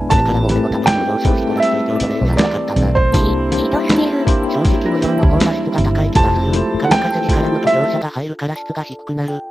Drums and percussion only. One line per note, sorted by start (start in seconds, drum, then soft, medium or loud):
0.11 kick loud
0.11 closed hi-hat medium
0.11 muted conga medium
0.49 closed hi-hat medium
0.49 muted conga soft
0.87 snare loud
0.87 closed hi-hat medium
0.87 high conga medium
1.25 kick loud
1.25 closed hi-hat medium
1.62 snare soft
1.62 closed hi-hat medium
2.00 closed hi-hat medium
2.00 muted conga soft
2.38 snare loud
2.38 closed hi-hat medium
2.38 high conga medium
2.76 closed hi-hat medium
2.76 high conga medium
2.97 kick medium
3.14 kick loud
3.14 closed hi-hat medium
3.14 muted conga soft
3.52 closed hi-hat medium
3.52 muted conga medium
3.89 snare loud
3.89 closed hi-hat medium
3.89 high conga medium
4.27 kick loud
4.27 closed hi-hat medium
4.65 kick medium
4.65 snare soft
4.65 closed hi-hat medium
5.02 closed hi-hat medium
5.23 kick medium
5.40 snare loud
5.40 closed hi-hat medium
5.40 high conga medium
5.78 closed hi-hat medium
5.78 high conga medium
6.15 kick loud
6.15 closed hi-hat medium
6.15 muted conga medium
6.53 closed hi-hat medium
6.53 muted conga soft
6.91 snare loud
6.91 closed hi-hat medium
6.91 high conga medium
7.29 kick medium
7.29 closed hi-hat medium
7.67 snare soft
7.67 closed hi-hat medium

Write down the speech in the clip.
これからも俺のために無料消費娯楽提供奴隷をやれわかったな。ひ、ひどすぎる。正直無料の方が質が高い気がする。金稼ぎ絡むと業者が入るから質が低くなる。